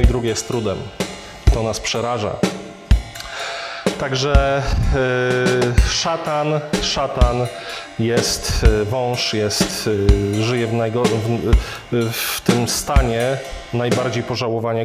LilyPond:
\new DrumStaff \with { instrumentName = "Drums" } \drummode { \time 3/4 \tempo 4 = 125 <bd cymr>8 cymr8 cymr4 <cymr sn>4 | <bd cymr>4 cymr4 <cymr sn>4 | <bd cymr>8 cymr8 cymr4 <cymr sn>4 | <bd cymr>4 cymr4 \tuplet 3/2 { sn8 sn8 sn8 } |
<cymc bd>4 cymr4 <cymr sn>4 | <bd cymr>8 cymr8 cymr4 <cymr sn>4 | <bd cymr>4 cymr4 <cymr sn>4 | <bd cymr>8 cymr8 cymr4 <cymr sn>4 |
<bd cymr>4 cymr4 <cymr sn>4 | <bd cymr>8 cymr8 cymr4 <cymr sn>4 | }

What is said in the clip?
i drugie jest trudem i to nas przeraża. Także y, szatan, szatan jest y, wąż, jest, y, żyje w, najgo, w, w, tym stanie najbardziej pożałowania